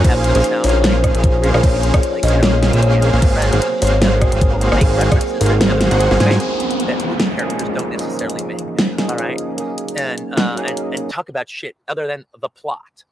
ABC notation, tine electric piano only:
X:1
M:4/4
L:1/16
Q:"Swing 16ths" 1/4=151
K:Db
V:1 name="Tine electric piano"
[F,B,DAc]8- [F,B,DAc]2 [F,B,DAc]6 | [F,B,DAc]8- [F,B,DAc]2 [F,B,CDA]2 [F,A,B,DA]4 | [G,B,CAf]8- [G,B,CAf]2 [G,B,CAf]6 | [G,B,CAf]8- [G,B,CAf]2 z [G,B,CFA] [G,B,CFA]4 |
[F,B,DEA]8- [F,B,DEA]2 [F,B,DEA]6 | [F,B,DEA]8- [F,B,DEA]2 [F,B,DEA]2 [F,B,DEA]4 | [G,B,DEA]8- [G,B,DEA]2 [G,B,DEA]6 |]